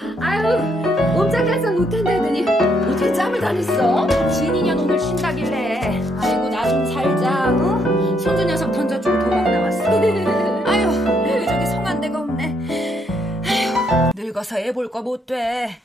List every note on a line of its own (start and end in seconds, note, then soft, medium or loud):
0.17 0.52 E2 medium
0.44 0.82 G#4 medium
0.44 0.85 E5 medium
0.58 0.86 E3 soft
0.58 0.86 G#3 soft
0.58 0.86 D#4 medium
0.84 0.98 F#4 medium
0.84 0.98 D#5 medium
0.97 1.33 B1 medium
0.97 1.33 E3 medium
0.97 1.36 E4 medium
0.97 1.35 C#5 medium
1.38 1.66 E3 soft
1.38 1.66 G#3 soft
1.38 1.66 D#4 medium
1.38 1.76 B4 medium
1.78 2.13 A#1 medium
2.06 2.44 A#4 medium
2.06 2.47 F#5 medium
2.18 2.47 G#3 soft
2.18 2.47 A#3 soft
2.18 2.47 C#4 medium
2.47 2.59 G#4 medium
2.47 2.60 E5 loud
2.60 2.94 D#2 medium
2.60 2.94 G3 medium
2.60 2.97 F#4 medium
2.60 3.01 D#5 medium
3.00 3.28 G3 soft
3.00 3.28 B3 soft
3.00 3.28 C#4 soft
3.00 3.28 D#4 medium
3.00 3.38 F#4 medium
3.00 3.38 C#5 medium
3.40 3.75 G#2 medium
3.68 4.05 F#4 medium
3.68 4.05 D#5 medium
3.80 4.08 F#3 soft
3.80 4.08 G#3 soft
3.80 4.08 A#3 soft
3.80 4.08 B3 soft
3.80 4.08 C#4 soft
4.08 4.45 E4 medium
4.08 4.45 C#5 loud
4.20 4.55 D#2 medium
4.20 4.55 D#3 medium
4.48 4.86 D#4 medium
4.48 4.89 B4 medium
4.61 4.89 F#3 medium
4.61 4.89 G#3 soft
4.61 4.89 A#3 soft
4.61 4.89 B3 soft
4.61 4.89 C#4 medium
4.89 6.19 F#4 medium
4.89 6.19 D#5 medium
5.01 5.36 B1 medium
5.41 5.69 A3 soft
5.41 5.69 B3 soft
5.41 5.70 C4 soft
5.41 5.70 D#4 medium
5.82 6.17 F#1 medium
6.22 6.50 A3 soft
6.22 6.50 B3 soft
6.22 6.50 C4 soft
6.22 6.50 D#4 medium
6.22 6.61 A4 medium
6.22 6.61 D#5 medium
6.22 6.60 F#5 medium
6.63 6.98 E2 medium
6.63 7.03 G4 medium
6.63 7.41 B4 medium
6.63 7.04 E5 medium
7.03 7.31 E3 soft
7.03 7.31 F#3 soft
7.03 7.32 G3 soft
7.03 7.32 D4 medium
7.03 7.81 F#4 medium
7.03 7.44 G4 medium
7.03 7.41 D5 medium
7.44 7.79 B1 medium
7.44 7.79 B2 medium
7.44 7.84 D4 medium
7.44 7.85 G4 medium
7.44 7.81 B4 medium
7.84 8.12 E3 soft
7.84 8.12 F#3 soft
7.84 8.12 G3 soft
7.84 8.13 D4 medium
7.84 8.23 G4 medium
7.84 8.26 B4 medium
8.25 8.60 A1 medium
8.25 9.02 E4 medium
8.25 9.02 G4 medium
8.25 8.88 C5 medium
8.65 8.93 G3 soft
8.65 8.93 A3 soft
8.65 8.93 B3 soft
8.65 8.93 C4 medium
9.05 9.41 D2 medium
9.05 9.83 F4 medium
9.05 9.82 F#4 medium
9.05 9.32 D5 loud
9.32 9.44 F#5 medium
9.45 9.73 F#3 medium
9.45 9.73 A#3 soft
9.45 9.74 C4 soft
9.45 9.74 D4 medium
9.45 9.84 A#4 medium
9.45 9.83 C5 medium
9.45 9.82 F5 medium
9.80 9.85 D#5 medium
9.85 10.21 G2 medium
9.85 10.25 A4 medium
9.85 10.25 B4 medium
9.85 10.23 E5 medium
10.25 10.54 G3 soft
10.25 10.54 A3 soft
10.25 10.54 B3 soft
10.25 10.55 E4 medium
10.25 11.03 A4 medium
10.25 10.64 B4 medium
10.25 10.67 D5 medium
10.65 11.02 D2 medium
10.65 11.44 D4 medium
10.65 11.07 E4 medium
10.65 11.03 B4 medium
11.06 11.35 G3 soft
11.06 11.35 A3 soft
11.06 11.35 B3 soft
11.06 11.35 E4 medium
11.06 11.45 A4 medium
11.06 11.45 B4 medium
11.06 11.48 E5 medium
11.47 11.82 B1 medium
11.47 12.25 A4 medium
11.47 12.25 D5 medium
11.47 11.85 F5 medium
11.88 12.16 A3 medium
11.88 12.16 B3 soft
11.88 12.16 D4 medium
12.28 12.63 E2 medium
12.68 12.97 G#3 medium
12.68 12.97 C4 soft
12.68 12.97 D4 soft
12.68 12.97 E4 medium
13.08 13.44 A1 medium
13.49 13.77 A3 soft
13.49 13.78 B3 soft
13.49 13.78 C4 soft
13.49 13.78 G4 medium
13.49 13.77 G5 medium
13.75 13.88 B5 loud
13.89 14.12 E1 medium
13.89 14.12 E2 medium
13.89 14.12 C5 medium
13.89 14.12 E5 medium
13.89 14.12 A5 medium